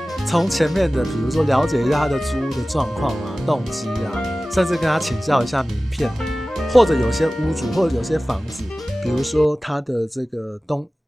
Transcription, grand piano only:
0.47 0.63 G3 medium
0.47 0.63 C4 soft
0.47 0.63 F4 soft
0.47 0.64 A#4 medium
0.93 1.32 D#3 medium
0.93 1.32 G#3 medium
0.93 1.32 C#4 medium
0.93 1.32 G4 medium
1.80 1.91 G3 medium
1.80 1.91 C4 medium
1.80 1.91 F4 medium
1.80 1.92 A#4 medium
2.96 3.35 F3 medium
2.96 3.35 A#3 medium
2.96 3.35 D#4 medium
2.96 3.36 G#4 medium
3.37 3.80 G3 medium
3.37 3.81 C4 medium
3.37 3.81 F4 medium
3.37 3.81 A#4 medium
3.95 4.11 G#3 medium
3.95 4.12 C#4 medium
3.95 4.12 F#4 medium
3.95 4.12 B4 medium
4.13 4.39 G3 medium
4.13 4.39 C4 medium
4.13 4.39 F4 medium
4.13 4.39 A#4 medium
5.29 5.39 G3 medium
5.29 5.39 C4 medium
5.29 5.40 F4 medium
5.29 5.40 A#4 medium
6.56 6.99 A3 medium
6.56 7.00 D4 medium
6.56 7.00 G4 medium
6.56 7.00 C5 medium
6.84 7.28 G3 medium
6.84 7.28 C4 medium
6.84 7.29 F4 medium
6.84 7.29 A#4 medium
7.43 7.60 G#3 medium
7.43 7.60 C#4 medium
7.43 7.60 F#4 medium
7.43 7.60 B4 medium
7.62 7.87 G3 medium
7.62 7.87 C4 medium
7.62 7.87 F4 medium
7.62 7.87 A#4 medium
8.00 8.17 G3 medium
8.00 8.17 C4 medium
8.00 8.17 F4 medium
8.00 8.18 A#4 medium
9.06 9.16 F3 medium
9.06 9.16 A#3 medium
9.06 9.17 D#4 medium
9.06 9.17 G#4 medium

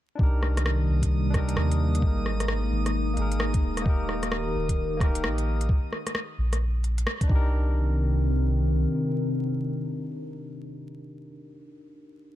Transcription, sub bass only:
0.19 0.87 C2 loud
0.88 1.56 C2 medium
1.57 2.04 D#2 medium
2.02 2.70 G#1 loud
2.71 3.16 G#1 medium
3.17 3.62 G#1 medium
3.64 4.54 D#1 medium
4.55 5.25 D#1 medium
5.24 5.68 A#1 medium
6.38 7.06 A#1 medium
7.30 8.86 C2 medium

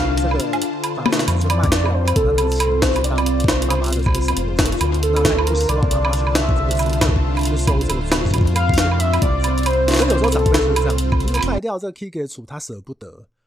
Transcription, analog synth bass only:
0.00 0.40 C2 loud
1.28 2.13 F2 loud
2.16 4.34 C2 medium
4.37 4.78 F1 loud
4.81 5.66 D2 loud
5.69 7.87 C2 loud
7.89 8.31 D1 loud
8.34 9.19 F2 loud
9.22 11.40 C2 medium
11.42 11.59 F1 loud

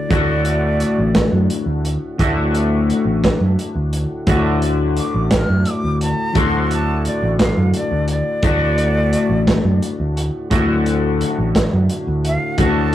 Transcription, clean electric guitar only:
0.00 0.10 D3 medium
0.00 0.11 A3 medium
0.00 0.11 F#4 medium
0.09 2.18 D2 medium
0.09 2.17 A2 medium
0.09 2.20 D3 medium
0.09 2.19 A3 medium
0.09 2.20 F#4 medium
2.18 4.26 D2 medium
2.18 4.26 A2 medium
2.18 4.27 D3 medium
2.18 4.28 A3 medium
2.18 4.29 F#4 medium
4.27 6.33 D2 medium
4.27 6.33 A2 medium
4.27 6.35 D3 loud
4.27 6.36 A3 medium
4.27 6.36 F#4 medium
6.34 8.42 D2 medium
6.34 8.41 A2 medium
6.34 8.43 D3 medium
6.34 8.44 A3 medium
6.34 8.44 F#4 loud
8.42 10.50 D2 medium
8.42 10.49 A2 medium
8.42 10.51 D3 medium
8.42 10.52 A3 medium
8.42 10.52 F#4 medium
10.50 12.57 D2 medium
10.50 12.57 A2 medium
10.50 12.58 D3 medium
10.50 12.59 A3 medium
10.50 12.60 F#4 medium
12.58 12.95 D2 medium
12.58 12.95 A2 medium
12.58 12.95 D3 medium
12.58 12.95 A3 medium
12.58 12.95 F#4 medium

